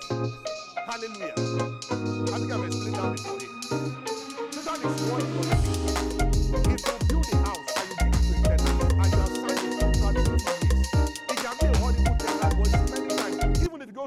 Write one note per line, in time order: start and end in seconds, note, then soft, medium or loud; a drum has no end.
0.00 5.53 D#6 medium
0.00 closed hi-hat medium
0.00 tambourine medium
0.10 0.24 A#2 medium
0.10 0.24 C#4 medium
0.10 0.24 F4 medium
0.10 0.24 G#4 medium
0.10 0.24 C5 medium
0.10 tambourine medium
0.24 tambourine soft
0.47 0.65 D#5 medium
0.47 closed hi-hat medium
0.47 tambourine medium
0.55 tambourine medium
0.69 tambourine soft
0.78 1.04 F5 medium
0.91 closed hi-hat medium
0.91 tambourine medium
1.00 tambourine medium
1.14 closed hi-hat soft
1.14 tambourine soft
1.23 1.43 D#5 medium
1.37 1.56 A#2 medium
1.37 1.56 C#4 medium
1.37 1.56 F4 medium
1.37 1.56 G#4 medium
1.37 1.56 C5 medium
1.37 closed hi-hat medium
1.37 tambourine medium
1.46 tambourine medium
1.59 1.65 A#2 medium
1.59 1.65 C#4 medium
1.59 1.65 F4 medium
1.59 1.65 G#4 medium
1.59 1.77 C5 medium
1.59 1.65 C5 medium
1.59 closed hi-hat soft
1.59 tambourine soft
1.82 closed hi-hat medium
1.82 tambourine medium
1.91 3.01 G#2 medium
1.91 3.01 B3 medium
1.91 3.01 D#4 medium
1.91 3.01 F#4 medium
1.91 3.01 A#4 medium
1.91 2.10 B4 medium
1.91 tambourine medium
1.91 riser medium
2.06 tambourine soft
2.27 2.45 A#4 medium
2.27 closed hi-hat medium
2.27 tambourine medium
2.36 tambourine medium
2.50 tambourine soft
2.58 2.78 B4 medium
2.72 closed hi-hat medium
2.72 tambourine medium
2.81 tambourine medium
2.95 3.13 G#4 medium
2.95 closed hi-hat soft
2.95 tambourine soft
3.04 3.12 G#2 medium
3.04 3.12 B3 medium
3.04 3.12 D#4 medium
3.04 3.12 F#4 medium
3.04 3.12 A#4 medium
3.17 closed hi-hat medium
3.17 tambourine medium
3.26 3.46 G4 medium
3.26 tambourine medium
3.40 closed hi-hat soft
3.40 tambourine soft
3.62 closed hi-hat medium
3.62 tambourine medium
3.71 3.85 C3 medium
3.71 3.85 D4 medium
3.71 3.85 D#4 medium
3.71 3.85 G4 medium
3.71 3.85 A#4 medium
3.71 tambourine medium
3.85 tambourine soft
4.07 4.25 A4 medium
4.07 closed hi-hat medium
4.07 tambourine medium
4.17 tambourine medium
4.30 closed hi-hat soft
4.30 tambourine soft
4.39 4.64 A#4 medium
4.52 closed hi-hat medium
4.52 tambourine medium
4.61 tambourine medium
4.75 closed hi-hat soft
4.75 tambourine soft
4.84 5.50 C3 medium
4.84 5.50 D4 medium
4.84 5.50 D#4 medium
4.84 5.50 G4 medium
4.84 5.50 A#4 medium
4.84 5.04 C5 medium
4.98 closed hi-hat medium
4.98 tambourine medium
5.06 tambourine medium
5.20 5.38 D5 medium
5.20 closed hi-hat medium
5.20 tambourine soft
5.43 closed hi-hat medium
5.43 tambourine medium
5.52 5.63 F1 loud
5.52 6.62 C4 medium
5.52 6.62 D#4 medium
5.52 6.62 G4 medium
5.52 6.62 G#4 medium
5.52 5.71 F5 loud
5.52 12.75 A#5 medium
5.52 kick loud
5.52 crash loud
5.52 tambourine medium
5.52 sub drop medium
5.65 closed hi-hat medium
5.65 tambourine soft
5.74 open hi-hat loud
5.88 6.06 D#5 medium
5.88 closed hi-hat medium
5.88 tambourine medium
5.97 clap loud
5.97 tambourine medium
6.11 cross-stick soft
6.11 closed hi-hat soft
6.11 tambourine soft
6.19 6.51 F1 medium
6.19 6.39 F5 medium
6.19 open hi-hat loud
6.33 kick medium
6.33 closed hi-hat medium
6.33 tambourine medium
6.42 tambourine medium
6.56 6.63 F1 medium
6.56 6.74 C5 medium
6.56 tambourine soft
6.64 6.76 C2 medium
6.64 6.73 C4 medium
6.64 6.73 D#4 medium
6.64 6.73 G4 medium
6.64 6.73 G#4 medium
6.64 kick loud
6.64 open hi-hat loud
6.78 closed hi-hat medium
6.78 tambourine medium
6.87 7.07 C#5 medium
6.87 clap loud
6.87 tambourine medium
7.01 kick loud
7.01 closed hi-hat medium
7.01 tambourine soft
7.10 7.21 A#1 loud
7.10 cross-stick medium
7.10 open hi-hat loud
7.23 closed hi-hat medium
7.23 tambourine medium
7.32 7.46 C4 medium
7.32 7.46 C#4 medium
7.32 7.46 F4 medium
7.32 7.46 G#4 medium
7.32 kick loud
7.32 tambourine medium
7.46 closed hi-hat medium
7.46 tambourine soft
7.55 open hi-hat loud
7.68 7.86 D#5 medium
7.68 closed hi-hat medium
7.68 tambourine medium
7.77 clap loud
7.77 tambourine medium
7.91 cross-stick soft
7.91 closed hi-hat soft
7.91 tambourine soft
8.00 8.32 A#1 medium
8.00 8.25 F5 medium
8.00 open hi-hat medium
8.13 kick medium
8.13 clap medium
8.13 closed hi-hat medium
8.13 tambourine medium
8.22 tambourine medium
8.36 8.77 A#1 loud
8.36 tambourine soft
8.45 8.64 D#5 medium
8.45 kick loud
8.45 open hi-hat loud
8.58 8.78 C4 medium
8.58 8.78 C#4 medium
8.58 8.78 F4 medium
8.58 8.78 G#4 medium
8.58 closed hi-hat medium
8.58 tambourine medium
8.67 clap loud
8.81 8.88 A#1 medium
8.81 8.87 C4 medium
8.81 8.87 C#4 medium
8.81 8.87 F4 medium
8.81 8.87 G#4 medium
8.81 8.99 C5 loud
8.81 kick loud
8.81 closed hi-hat soft
8.81 tambourine soft
8.90 9.09 F2 medium
8.90 cross-stick medium
8.90 open hi-hat loud
9.04 closed hi-hat medium
9.04 tambourine medium
9.12 9.24 G#1 loud
9.12 10.23 B3 medium
9.12 10.23 D#4 medium
9.12 10.23 F#4 medium
9.12 10.23 A#4 medium
9.12 9.32 D#5 loud
9.12 kick loud
9.12 tambourine medium
9.26 closed hi-hat medium
9.26 tambourine soft
9.35 open hi-hat loud
9.49 9.67 C#5 medium
9.49 closed hi-hat medium
9.49 tambourine medium
9.57 clap loud
9.57 tambourine medium
9.71 cross-stick soft
9.71 closed hi-hat soft
9.71 tambourine soft
9.80 10.12 G#1 medium
9.80 10.00 D#5 medium
9.80 open hi-hat medium
9.94 kick medium
9.94 closed hi-hat medium
9.94 tambourine medium
10.02 tambourine medium
10.16 10.24 G#1 medium
10.16 10.34 B4 loud
10.16 tambourine soft
10.25 10.36 D#2 medium
10.25 10.34 B3 medium
10.25 10.34 D#4 medium
10.25 10.34 F#4 medium
10.25 10.34 A#4 medium
10.25 kick loud
10.25 open hi-hat loud
10.39 closed hi-hat medium
10.39 tambourine medium
10.48 10.67 C5 medium
10.48 clap loud
10.48 tambourine medium
10.61 kick loud
10.61 closed hi-hat soft
10.61 tambourine soft
10.70 10.81 C2 loud
10.70 cross-stick medium
10.70 open hi-hat medium
10.84 closed hi-hat medium
10.84 tambourine medium
10.93 11.07 D4 medium
10.93 11.07 D#4 medium
10.93 11.07 G4 medium
10.93 11.07 A#4 loud
10.93 kick loud
10.93 tambourine medium
11.07 closed hi-hat medium
11.07 tambourine soft
11.16 open hi-hat medium
11.29 11.47 D5 loud
11.29 closed hi-hat medium
11.29 tambourine medium
11.38 clap loud
11.38 tambourine medium
11.52 cross-stick soft
11.52 closed hi-hat soft
11.52 tambourine soft
11.61 11.93 C2 medium
11.61 11.86 D#5 medium
11.61 open hi-hat medium
11.74 kick medium
11.74 clap medium
11.74 closed hi-hat medium
11.74 tambourine medium
11.83 tambourine medium
11.97 12.05 C2 loud
11.97 tambourine soft
12.06 12.17 G1 loud
12.06 12.26 F5 medium
12.06 kick loud
12.06 open hi-hat loud
12.19 12.39 D4 medium
12.19 12.39 D#4 medium
12.19 12.39 G4 medium
12.19 12.39 A#4 loud
12.19 closed hi-hat medium
12.19 tambourine medium
12.28 clap loud
12.28 tambourine medium
12.42 12.48 D4 medium
12.42 12.48 D#4 medium
12.42 12.48 G4 medium
12.42 12.48 A#4 medium
12.42 12.60 G5 loud
12.42 kick loud
12.42 closed hi-hat medium
12.42 tambourine soft
12.51 12.66 A#1 medium
12.51 cross-stick medium
12.51 open hi-hat medium
12.65 12.72 C2 loud
12.65 closed hi-hat medium
12.65 tambourine medium
12.74 12.85 F1 loud
12.74 13.66 C4 medium
12.74 13.66 D#4 medium
12.74 13.66 G4 medium
12.74 13.66 G#4 medium
12.74 13.66 F5 medium
12.74 12.93 F5 loud
12.74 kick loud
12.74 tambourine medium
12.87 closed hi-hat medium
12.87 tambourine soft
12.96 open hi-hat loud
13.10 13.28 D#5 medium
13.10 closed hi-hat medium
13.10 tambourine medium
13.19 clap loud
13.32 cross-stick soft
13.32 closed hi-hat soft
13.32 tambourine soft
13.41 13.66 F1 medium
13.41 13.61 F5 medium
13.41 open hi-hat medium
13.55 kick medium
13.55 closed hi-hat medium
13.55 tambourine medium